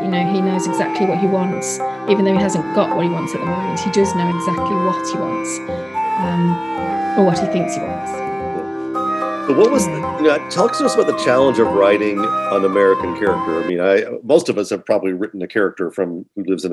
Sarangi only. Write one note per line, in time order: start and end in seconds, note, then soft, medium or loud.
0.00 0.25 G4 medium
0.26 0.65 G4 medium
0.69 0.83 A#4 medium
0.82 1.12 A4 medium
1.10 1.66 G4 medium
1.94 2.51 G4 medium
2.49 2.77 A4 medium
2.77 3.06 A4 medium
3.04 3.35 A#4 medium
3.33 3.62 C5 medium
3.61 4.15 A#4 medium
4.16 4.73 A#4 medium
4.71 5.54 C5 medium
6.03 6.10 A#4 soft
6.08 6.38 A4 medium
6.36 6.93 A#4 medium
6.92 7.48 G4 medium
7.46 8.00 D#4 medium
8.01 8.78 G4 medium
9.09 9.37 D#5 medium
9.35 9.65 D5 medium
9.63 10.16 C5 medium
10.17 10.42 C5 soft
10.70 11.26 D#5 medium
11.24 11.78 C5 medium
11.79 12.04 C5 medium
12.31 12.60 D#5 medium
12.58 12.87 D5 medium
12.85 13.14 C5 medium
13.13 13.39 A#4 soft
13.39 13.70 C5 medium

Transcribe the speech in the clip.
You know, he knows exactly what he wants, even though he hasn't got what he wants at the moment. He does know exactly what he wants um, or what he thinks he wants. So what was yeah. the, you know talk to us about the challenge of writing an American character. I mean, I most of us have probably written a character from who lives in